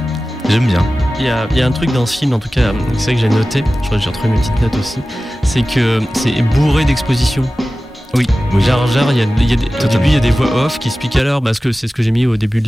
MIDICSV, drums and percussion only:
0, 0, Header, 1, 2, 480
1, 0, Start_track
1, 0, Key_signature, 5, "minor"
1, 0, Tempo, 714286
1, 1730, Time_signature, 4, 2, 24, 8
1, 7524, End_track
2, 0, Start_track
2, 0, Title_t, "Drums"
2, 52, Note_on_c, 9, 42, 65
2, 119, Note_off_c, 9, 42, 0
2, 191, Note_on_c, 9, 42, 50
2, 258, Note_off_c, 9, 42, 0
2, 299, Note_on_c, 9, 38, 121
2, 366, Note_off_c, 9, 38, 0
2, 432, Note_on_c, 9, 42, 59
2, 499, Note_off_c, 9, 42, 0
2, 539, Note_on_c, 9, 36, 90
2, 539, Note_on_c, 9, 42, 75
2, 606, Note_off_c, 9, 36, 0
2, 606, Note_off_c, 9, 42, 0
2, 669, Note_on_c, 9, 36, 98
2, 673, Note_on_c, 9, 42, 59
2, 736, Note_off_c, 9, 36, 0
2, 740, Note_off_c, 9, 42, 0
2, 771, Note_on_c, 9, 42, 82
2, 838, Note_off_c, 9, 42, 0
2, 916, Note_on_c, 9, 42, 53
2, 983, Note_off_c, 9, 42, 0
2, 1011, Note_on_c, 9, 36, 93
2, 1020, Note_on_c, 9, 42, 77
2, 1078, Note_off_c, 9, 36, 0
2, 1088, Note_off_c, 9, 42, 0
2, 1153, Note_on_c, 9, 42, 56
2, 1220, Note_off_c, 9, 42, 0
2, 1259, Note_on_c, 9, 38, 119
2, 1326, Note_off_c, 9, 38, 0
2, 1391, Note_on_c, 9, 42, 46
2, 1458, Note_off_c, 9, 42, 0
2, 1502, Note_on_c, 9, 42, 85
2, 1569, Note_off_c, 9, 42, 0
2, 1643, Note_on_c, 9, 42, 59
2, 1710, Note_off_c, 9, 42, 0
2, 1730, Note_on_c, 9, 36, 120
2, 1737, Note_on_c, 9, 42, 91
2, 1798, Note_off_c, 9, 36, 0
2, 1804, Note_off_c, 9, 42, 0
2, 1878, Note_on_c, 9, 42, 48
2, 1945, Note_off_c, 9, 42, 0
2, 1973, Note_on_c, 9, 42, 66
2, 2040, Note_off_c, 9, 42, 0
2, 2111, Note_on_c, 9, 42, 50
2, 2178, Note_off_c, 9, 42, 0
2, 2219, Note_on_c, 9, 38, 117
2, 2287, Note_off_c, 9, 38, 0
2, 2352, Note_on_c, 9, 42, 56
2, 2419, Note_off_c, 9, 42, 0
2, 2459, Note_on_c, 9, 36, 86
2, 2460, Note_on_c, 9, 42, 77
2, 2527, Note_off_c, 9, 36, 0
2, 2527, Note_off_c, 9, 42, 0
2, 2593, Note_on_c, 9, 42, 61
2, 2660, Note_off_c, 9, 42, 0
2, 2691, Note_on_c, 9, 42, 82
2, 2758, Note_off_c, 9, 42, 0
2, 2836, Note_on_c, 9, 42, 52
2, 2903, Note_off_c, 9, 42, 0
2, 2931, Note_on_c, 9, 36, 92
2, 2940, Note_on_c, 9, 42, 80
2, 2998, Note_off_c, 9, 36, 0
2, 3007, Note_off_c, 9, 42, 0
2, 3069, Note_on_c, 9, 36, 91
2, 3072, Note_on_c, 9, 42, 54
2, 3076, Note_on_c, 9, 38, 35
2, 3136, Note_off_c, 9, 36, 0
2, 3139, Note_off_c, 9, 42, 0
2, 3143, Note_off_c, 9, 38, 0
2, 3179, Note_on_c, 9, 38, 114
2, 3246, Note_off_c, 9, 38, 0
2, 3310, Note_on_c, 9, 42, 48
2, 3377, Note_off_c, 9, 42, 0
2, 3422, Note_on_c, 9, 42, 83
2, 3489, Note_off_c, 9, 42, 0
2, 3563, Note_on_c, 9, 42, 57
2, 3630, Note_off_c, 9, 42, 0
2, 3650, Note_on_c, 9, 36, 119
2, 3656, Note_on_c, 9, 42, 94
2, 3717, Note_off_c, 9, 36, 0
2, 3724, Note_off_c, 9, 42, 0
2, 3797, Note_on_c, 9, 42, 51
2, 3864, Note_off_c, 9, 42, 0
2, 3892, Note_on_c, 9, 42, 64
2, 3959, Note_off_c, 9, 42, 0
2, 4030, Note_on_c, 9, 42, 50
2, 4097, Note_off_c, 9, 42, 0
2, 4139, Note_on_c, 9, 38, 119
2, 4206, Note_off_c, 9, 38, 0
2, 4271, Note_on_c, 9, 42, 58
2, 4338, Note_off_c, 9, 42, 0
2, 4378, Note_on_c, 9, 42, 74
2, 4379, Note_on_c, 9, 36, 87
2, 4446, Note_off_c, 9, 36, 0
2, 4446, Note_off_c, 9, 42, 0
2, 4508, Note_on_c, 9, 36, 94
2, 4512, Note_on_c, 9, 42, 59
2, 4576, Note_off_c, 9, 36, 0
2, 4579, Note_off_c, 9, 42, 0
2, 4600, Note_on_c, 9, 36, 89
2, 4610, Note_on_c, 9, 42, 80
2, 4667, Note_off_c, 9, 36, 0
2, 4677, Note_off_c, 9, 42, 0
2, 4754, Note_on_c, 9, 42, 52
2, 4821, Note_off_c, 9, 42, 0
2, 4850, Note_on_c, 9, 36, 95
2, 4859, Note_on_c, 9, 42, 79
2, 4917, Note_off_c, 9, 36, 0
2, 4926, Note_off_c, 9, 42, 0
2, 4991, Note_on_c, 9, 42, 55
2, 5058, Note_off_c, 9, 42, 0
2, 5098, Note_on_c, 9, 38, 115
2, 5165, Note_off_c, 9, 38, 0
2, 5229, Note_on_c, 9, 42, 47
2, 5296, Note_off_c, 9, 42, 0
2, 5340, Note_on_c, 9, 42, 81
2, 5407, Note_off_c, 9, 42, 0
2, 5482, Note_on_c, 9, 42, 58
2, 5549, Note_off_c, 9, 42, 0
2, 5569, Note_on_c, 9, 36, 123
2, 5576, Note_on_c, 9, 42, 98
2, 5637, Note_off_c, 9, 36, 0
2, 5643, Note_off_c, 9, 42, 0
2, 5716, Note_on_c, 9, 42, 52
2, 5783, Note_off_c, 9, 42, 0
2, 5811, Note_on_c, 9, 42, 64
2, 5878, Note_off_c, 9, 42, 0
2, 5950, Note_on_c, 9, 42, 48
2, 6017, Note_off_c, 9, 42, 0
2, 6058, Note_on_c, 9, 38, 118
2, 6126, Note_off_c, 9, 38, 0
2, 6191, Note_on_c, 9, 42, 61
2, 6258, Note_off_c, 9, 42, 0
2, 6299, Note_on_c, 9, 36, 92
2, 6299, Note_on_c, 9, 42, 74
2, 6366, Note_off_c, 9, 36, 0
2, 6366, Note_off_c, 9, 42, 0
2, 6432, Note_on_c, 9, 42, 62
2, 6500, Note_off_c, 9, 42, 0
2, 6530, Note_on_c, 9, 42, 81
2, 6597, Note_off_c, 9, 42, 0
2, 6676, Note_on_c, 9, 42, 55
2, 6743, Note_off_c, 9, 42, 0
2, 6770, Note_on_c, 9, 36, 97
2, 6779, Note_on_c, 9, 42, 81
2, 6838, Note_off_c, 9, 36, 0
2, 6846, Note_off_c, 9, 42, 0
2, 6909, Note_on_c, 9, 36, 90
2, 6912, Note_on_c, 9, 42, 55
2, 6916, Note_on_c, 9, 38, 36
2, 6977, Note_off_c, 9, 36, 0
2, 6979, Note_off_c, 9, 42, 0
2, 6983, Note_off_c, 9, 38, 0
2, 7018, Note_on_c, 9, 38, 121
2, 7086, Note_off_c, 9, 38, 0
2, 7150, Note_on_c, 9, 42, 49
2, 7217, Note_off_c, 9, 42, 0
2, 7261, Note_on_c, 9, 42, 83
2, 7328, Note_off_c, 9, 42, 0
2, 7403, Note_on_c, 9, 42, 61
2, 7471, Note_off_c, 9, 42, 0
2, 7490, Note_on_c, 9, 36, 125
2, 7497, Note_on_c, 9, 42, 96
2, 7524, Note_off_c, 9, 36, 0
2, 7524, Note_off_c, 9, 42, 0
2, 7524, End_track
0, 0, End_of_file